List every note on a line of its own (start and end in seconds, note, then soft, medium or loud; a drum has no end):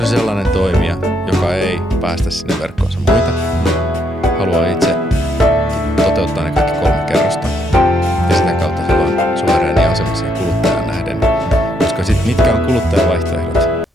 0.00 0.41 A1 medium
0.00 0.70 E3 soft
0.00 0.74 A3 medium
0.00 0.46 B3 medium
0.00 0.04 C#4 medium
0.00 0.73 A4 medium
0.00 0.45 B4 loud
0.00 0.03 C#5 loud
0.00 0.46 C#5 medium
0.04 0.43 C#4 medium
0.16 snare loud
0.16 clap medium
0.16 closed hi-hat medium
0.45 0.72 E1 medium
0.45 0.73 B3 medium
0.45 0.75 B4 medium
0.45 kick medium
0.45 open hi-hat medium
0.73 1.29 F#1 medium
0.73 1.14 F#3 soft
0.73 0.81 A3 medium
0.73 1.15 C#4 medium
0.73 0.80 A4 medium
0.73 kick loud
0.73 closed hi-hat medium
1.03 1.31 A3 medium
1.03 1.30 A4 medium
1.03 closed hi-hat medium
1.32 1.91 F#1 medium
1.32 1.60 F#3 medium
1.32 1.62 F#4 medium
1.32 snare loud
1.32 clap medium
1.32 closed hi-hat medium
1.61 1.90 G#3 medium
1.61 2.74 G#4 medium
1.61 closed hi-hat medium
1.90 2.74 E1 medium
1.90 3.03 E3 soft
1.90 3.04 G#3 soft
1.90 3.04 B3 medium
1.90 kick medium
1.90 closed hi-hat medium
2.07 snare soft
2.20 kick medium
2.20 closed hi-hat medium
2.49 snare loud
2.49 clap medium
2.49 closed hi-hat medium
2.78 3.05 F#1 medium
2.78 kick medium
2.78 open hi-hat medium
3.07 3.50 E2 medium
3.07 3.91 B2 medium
3.07 5.38 B2 medium
3.07 5.38 E3 medium
3.07 5.38 G#3 medium
3.07 7.69 E4 medium
3.07 3.60 G#4 loud
3.07 3.60 B4 loud
3.07 3.60 E5 loud
3.07 kick loud
3.07 crash loud
3.36 hi-hat pedal medium
3.36 open hi-hat medium
3.53 5.07 E2 medium
3.65 4.18 G#4 medium
3.65 4.18 B4 medium
3.65 4.18 C#5 medium
3.65 snare loud
3.65 clap medium
3.65 hi-hat pedal medium
3.65 open hi-hat medium
3.94 hi-hat pedal medium
3.94 open hi-hat medium
4.23 4.50 G#4 medium
4.23 4.50 B4 medium
4.23 4.50 F#5 loud
4.23 kick medium
4.23 hi-hat pedal medium
4.23 open hi-hat medium
4.52 4.79 G#4 medium
4.52 4.79 B4 medium
4.52 4.79 E5 medium
4.52 hi-hat pedal medium
4.52 open hi-hat medium
4.82 5.34 G#4 medium
4.82 5.34 B4 medium
4.82 5.34 E5 medium
4.82 snare loud
4.82 clap medium
4.82 hi-hat pedal medium
4.82 open hi-hat medium
5.11 5.38 C#2 medium
5.11 kick loud
5.11 hi-hat pedal medium
5.11 open hi-hat medium
5.40 5.82 D2 loud
5.40 6.24 A2 medium
5.40 7.71 D3 medium
5.40 7.71 E3 medium
5.40 12.35 A3 medium
5.40 5.92 A4 loud
5.40 5.93 D5 loud
5.40 5.93 E5 loud
5.40 kick loud
5.40 hi-hat pedal medium
5.40 open hi-hat loud
5.69 hi-hat pedal medium
5.69 open hi-hat medium
5.85 7.40 D2 medium
5.98 6.51 A4 medium
5.98 6.51 D5 medium
5.98 6.51 E5 medium
5.98 snare loud
5.98 clap medium
5.98 hi-hat pedal medium
5.98 open hi-hat medium
6.27 hi-hat pedal medium
6.27 open hi-hat medium
6.56 6.83 A4 medium
6.56 6.83 D5 medium
6.56 6.83 F#5 loud
6.56 kick medium
6.56 hi-hat pedal medium
6.56 open hi-hat medium
6.73 snare soft
6.85 7.12 A4 medium
6.85 7.12 D5 medium
6.85 7.12 F#5 medium
6.85 kick loud
6.85 hi-hat pedal medium
6.85 open hi-hat medium
7.14 7.67 A4 medium
7.14 7.67 D5 medium
7.14 7.67 E5 medium
7.14 snare loud
7.14 clap medium
7.14 hi-hat pedal medium
7.14 open hi-hat medium
7.44 7.71 D2 medium
7.44 hi-hat pedal medium
7.44 open hi-hat medium
7.72 8.15 F2 loud
7.72 9.74 C3 medium
7.72 8.57 C3 medium
7.72 9.74 G3 medium
7.72 9.74 F4 medium
7.72 8.26 F4 loud
7.72 8.26 G4 loud
7.72 8.26 A4 loud
7.72 8.26 C5 loud
7.72 8.26 G5 loud
7.72 kick loud
7.72 hi-hat pedal medium
7.72 open hi-hat medium
8.02 hi-hat pedal medium
8.02 open hi-hat medium
8.18 9.73 F2 loud
8.31 8.84 F4 medium
8.31 8.84 G4 medium
8.31 8.84 A4 medium
8.31 8.84 C5 medium
8.31 8.84 G5 loud
8.31 snare loud
8.31 clap medium
8.31 hi-hat pedal medium
8.31 open hi-hat medium
8.60 hi-hat pedal medium
8.60 open hi-hat medium
8.89 9.15 F4 medium
8.89 9.15 G4 medium
8.89 9.15 A4 medium
8.89 9.15 C5 medium
8.89 9.15 G5 loud
8.89 kick medium
8.89 hi-hat pedal medium
8.89 open hi-hat medium
9.06 snare soft
9.18 9.45 F4 medium
9.18 9.45 G4 medium
9.18 9.45 A4 medium
9.18 9.44 C5 medium
9.18 9.45 F5 medium
9.18 hi-hat pedal medium
9.18 open hi-hat medium
9.47 9.76 F4 medium
9.47 9.76 G4 medium
9.47 9.75 A4 medium
9.47 9.77 C5 medium
9.47 9.77 G5 loud
9.47 snare loud
9.47 clap medium
9.47 hi-hat pedal medium
9.47 open hi-hat loud
9.76 10.47 A1 loud
9.76 10.60 A2 medium
9.76 12.36 C#3 medium
9.76 13.84 E3 medium
9.76 10.60 E3 medium
9.76 13.84 E4 medium
9.76 10.55 A4 loud
9.76 10.55 C#5 loud
9.76 10.55 E5 loud
9.76 kick loud
9.76 crash medium
10.06 hi-hat pedal medium
10.06 open hi-hat medium
10.35 hi-hat pedal medium
10.35 open hi-hat medium
10.51 12.05 A1 loud
10.64 11.16 A4 medium
10.64 11.16 C#5 medium
10.64 11.16 E5 medium
10.64 snare loud
10.64 clap medium
10.64 hi-hat pedal medium
10.64 open hi-hat medium
10.93 hi-hat pedal medium
10.93 open hi-hat medium
11.22 11.48 A4 medium
11.22 11.48 C#5 medium
11.22 11.48 E5 loud
11.22 kick medium
11.22 hi-hat pedal medium
11.22 open hi-hat medium
11.39 snare soft
11.51 11.77 A4 medium
11.51 11.78 C#5 medium
11.51 11.78 E5 medium
11.51 kick loud
11.51 hi-hat pedal medium
11.51 open hi-hat medium
11.80 12.33 A4 medium
11.80 12.33 C#5 medium
11.80 12.33 E5 medium
11.80 snare loud
11.80 clap medium
11.80 hi-hat pedal medium
11.80 open hi-hat medium
12.09 12.37 F#1 medium
12.09 kick medium
12.09 hi-hat pedal medium
12.09 open hi-hat medium
12.38 12.81 E2 loud
12.38 13.22 B2 medium
12.38 13.84 B2 medium
12.38 13.84 G#3 medium
12.38 12.91 G#4 loud
12.38 12.91 B4 loud
12.38 12.91 E5 loud
12.38 kick loud
12.38 hi-hat pedal medium
12.38 open hi-hat loud
12.68 hi-hat pedal medium
12.68 open hi-hat medium
12.84 13.84 E2 medium
12.96 13.49 G#4 medium
12.96 13.49 B4 medium
12.96 13.49 E5 medium
12.96 snare loud
12.96 clap medium
12.96 hi-hat pedal medium
12.96 open hi-hat medium
13.26 hi-hat pedal medium
13.26 open hi-hat medium
13.54 13.81 G#4 medium
13.54 13.81 B4 medium
13.54 13.81 E5 loud
13.54 kick medium
13.54 hi-hat pedal medium
13.54 open hi-hat medium